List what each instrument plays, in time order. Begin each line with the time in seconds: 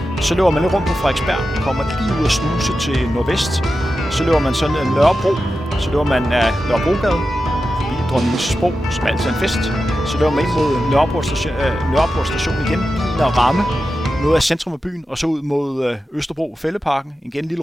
Already playing: clean electric guitar D3 A3 C#4 A4, string machine D3 F#4 A4
0.01 high conga
0.17 fingered electric bass G1, clean electric guitar G3, string machine G4 B4, kick, floor tom
0.50 clean electric guitar A4, floor tom, high conga, low conga
0.70 fingered electric bass E1, floor tom
0.86 fingered electric bass G1, clean electric guitar D4, lead electric guitar C#5, kick, snare, floor tom
1.03 floor tom
1.21 fingered electric bass G1, clean electric guitar G3, floor tom, low conga
1.26 lead electric guitar F#5
1.39 mid tom
1.54 fingered electric bass A1, clean electric guitar A3, string machine B3 E4 B5, kick, floor tom
1.62 lead electric guitar E5
1.89 fingered electric bass A1, clean electric guitar B3, high conga
2.08 lead electric guitar D5, mid tom
2.25 clean electric guitar A3, kick, snare
2.30 lead electric guitar C#5
2.42 fingered electric bass A1, mid tom
2.59 clean electric guitar B3, floor tom, low conga
2.78 high conga
2.94 fingered electric bass C2, clean electric guitar C3, string machine G3 E4 G4, kick, floor tom
3.29 clean electric guitar G4, floor tom, high conga, low conga
3.46 fingered electric bass E2, floor tom
3.63 fingered electric bass C2, clean electric guitar E4, lead electric guitar F#5, kick, snare, floor tom
3.81 floor tom
3.98 fingered electric bass C2, clean electric guitar G3, floor tom, low conga
4.07 lead electric guitar E5
4.15 lead electric guitar E5, mid tom
4.31 clean electric guitar E4, lead electric guitar D5, kick, floor tom
4.67 clean electric guitar B3, lead electric guitar C5, high conga
4.85 fingered electric bass G2, mid tom
5.01 clean electric guitar G3, kick, snare
5.19 mid tom
5.36 fingered electric bass G2, clean electric guitar B3, floor tom, low conga
5.56 high conga
5.71 fingered electric bass G1, clean electric guitar G3, string machine B3 D4 A4, kick, floor tom
5.89 high conga
6.06 clean electric guitar A4, floor tom, high conga, low conga
6.24 fingered electric bass E1, floor tom
6.40 fingered electric bass G1, clean electric guitar D4, lead electric guitar D5, kick, snare, floor tom
6.60 floor tom, high conga
6.76 fingered electric bass G1, clean electric guitar G3, floor tom, mid tom, low conga
6.93 lead electric guitar C#5, mid tom
7.10 clean electric guitar D4, lead electric guitar B4, kick, floor tom
7.45 fingered electric bass G1, clean electric guitar B3, floor tom, high conga
7.63 mid tom
7.80 clean electric guitar G3, lead electric guitar A4, kick
7.98 fingered electric bass E2, mid tom
8.14 clean electric guitar B3, snare, low conga
8.33 snare, high conga
8.49 fingered electric bass A1, clean electric guitar A3, string machine E4 B4, kick, floor tom
8.84 clean electric guitar A4, floor tom, high conga, low conga
9.01 fingered electric bass C#2, floor tom
9.19 fingered electric bass A1, clean electric guitar E4, kick, snare, floor tom
9.24 lead electric guitar F#5
9.36 floor tom
9.53 fingered electric bass A1, clean electric guitar A3, floor tom, low conga
9.71 lead electric guitar E5, mid tom
9.88 fingered electric bass D2, clean electric guitar D3, string machine D3 F#4, lead electric guitar D5, kick, floor tom
10.22 clean electric guitar C#4, high conga
10.27 lead electric guitar B4
10.41 fingered electric bass A1, mid tom
10.58 clean electric guitar A3, kick, snare
10.75 mid tom
10.91 fingered electric bass A1, clean electric guitar C#4, floor tom, low conga
11.11 high conga
11.26 fingered electric bass G1, clean electric guitar G3, string machine G4 B5, kick, floor tom
11.60 clean electric guitar A4, floor tom, high conga, low conga
11.80 fingered electric bass E1, floor tom
11.95 fingered electric bass G1, clean electric guitar D4, lead electric guitar C#5, kick, snare, floor tom
12.15 floor tom
12.30 fingered electric bass G1, clean electric guitar G3, lead electric guitar F#5, floor tom, low conga
12.50 mid tom
12.65 fingered electric bass A1, clean electric guitar A3, string machine B3 E4 A4, lead electric guitar E5, kick, floor tom
12.99 fingered electric bass A1, clean electric guitar B3, lead electric guitar D5, high conga
13.17 lead electric guitar C#5, mid tom
13.35 clean electric guitar A3, lead electric guitar B4, kick, snare
13.54 fingered electric bass F#1, mid tom
13.69 clean electric guitar B3, lead electric guitar D5, floor tom, low conga
13.88 high conga
14.04 fingered electric bass C2, clean electric guitar C3, string machine G3 G4, lead electric guitar C5, kick, floor tom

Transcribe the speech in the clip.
Så løber man lidt rundt på Frederiksberg, kommer lige ud og snuse til nordvest. Så løber man så ned ad Nørrebro. Så løber man af Nørrebrogade, forbi Dronning Bro, som altid er en fest. Så løber man ind mod Nørreport station, øh, Nørreport station igen, lige ind og ramme noget af centrum af byen, og så ud mod øh, Østerbro Fælleparken, igen en lille